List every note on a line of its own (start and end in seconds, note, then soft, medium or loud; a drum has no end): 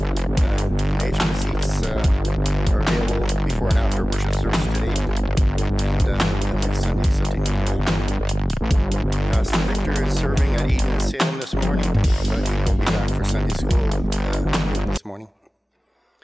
0.00 0.26 G1 medium
0.17 closed hi-hat medium
0.28 0.68 G1 medium
0.37 kick loud
0.37 closed hi-hat medium
0.58 closed hi-hat medium
0.69 1.09 G1 medium
0.79 closed hi-hat medium
1.00 closed hi-hat medium
1.11 1.51 G1 loud
1.21 snare loud
1.21 clap loud
1.21 closed hi-hat medium
1.42 closed hi-hat medium
1.53 1.93 G1 medium
1.62 closed hi-hat medium
1.83 closed hi-hat medium
1.95 2.03 A1 medium
2.04 2.34 G1 loud
2.04 kick loud
2.04 closed hi-hat medium
2.25 closed hi-hat soft
2.36 2.76 G1 medium
2.46 closed hi-hat medium
2.67 kick medium
2.67 closed hi-hat medium
2.78 3.18 G1 loud
2.87 snare loud
2.87 clap medium
2.87 closed hi-hat medium
3.08 closed hi-hat medium
3.20 3.59 G1 medium
3.29 closed hi-hat medium
3.50 closed hi-hat medium
3.61 4.01 G1 medium
3.71 kick loud
3.71 closed hi-hat medium
3.92 closed hi-hat medium
4.03 4.43 G1 medium
4.12 closed hi-hat medium
4.33 closed hi-hat medium
4.45 4.64 G1 loud
4.54 snare loud
4.54 clap medium
4.54 closed hi-hat medium
4.65 4.84 A1 medium
4.75 closed hi-hat medium
4.86 5.05 G1 medium
4.96 closed hi-hat medium
5.07 5.26 G1 medium
5.17 closed hi-hat medium
5.28 5.36 G1 loud
5.37 5.68 G1 loud
5.37 kick loud
5.37 closed hi-hat medium
5.58 closed hi-hat medium
5.69 6.09 G1 medium
5.79 closed hi-hat medium
6.00 kick medium
6.00 closed hi-hat medium
6.11 6.51 G1 loud
6.21 snare loud
6.21 clap medium
6.21 closed hi-hat medium
6.42 closed hi-hat medium
6.53 6.93 G1 loud
6.62 closed hi-hat medium
6.83 closed hi-hat medium
6.94 7.34 G1 medium
7.04 kick loud
7.04 closed hi-hat medium
7.25 closed hi-hat medium
7.36 7.76 G1 medium
7.46 closed hi-hat medium
7.67 closed hi-hat medium
7.78 8.18 G1 loud
7.87 snare loud
7.87 clap medium
7.87 closed hi-hat medium
8.08 closed hi-hat medium
8.19 8.59 G1 medium
8.29 closed hi-hat medium
8.50 closed hi-hat medium
8.61 8.69 A1 medium
8.71 9.01 G1 loud
8.71 kick loud
8.71 closed hi-hat medium
8.92 closed hi-hat medium
9.03 9.43 G1 loud
9.12 closed hi-hat medium
9.33 kick medium
9.33 closed hi-hat medium
9.44 9.84 G1 medium
9.54 snare loud
9.54 clap medium
9.54 closed hi-hat medium
9.75 closed hi-hat medium
9.86 10.26 G1 medium
9.96 closed hi-hat medium
10.17 closed hi-hat medium
10.28 10.68 G1 medium
10.37 kick loud
10.37 closed hi-hat medium
10.58 closed hi-hat medium
10.69 11.09 G1 medium
10.69 kick medium
10.79 closed hi-hat medium
11.00 closed hi-hat medium
11.21 snare loud
11.21 clap medium
11.21 closed hi-hat medium
11.42 closed hi-hat medium
11.53 11.93 G1 medium
11.62 closed hi-hat medium
11.62 high tom medium
11.74 high tom medium
11.83 closed hi-hat medium
11.94 12.03 G1 loud
11.94 mid tom medium
12.04 12.34 G1 medium
12.04 kick loud
12.04 closed hi-hat medium
12.04 crash medium
12.25 closed hi-hat medium
12.36 12.76 G1 medium
12.46 closed hi-hat medium
12.67 kick medium
12.67 closed hi-hat medium
12.78 13.18 G1 loud
12.87 snare loud
12.87 clap loud
12.87 closed hi-hat medium
13.08 closed hi-hat medium
13.20 13.59 G1 medium
13.29 closed hi-hat medium
13.50 closed hi-hat medium
13.61 14.01 G1 medium
13.71 kick loud
13.71 closed hi-hat medium
13.92 closed hi-hat medium
14.03 14.43 G1 medium
14.12 closed hi-hat medium
14.33 closed hi-hat medium
14.44 14.84 G1 loud
14.54 snare loud
14.54 clap loud
14.54 closed hi-hat medium
14.75 closed hi-hat medium
14.86 14.97 G1 medium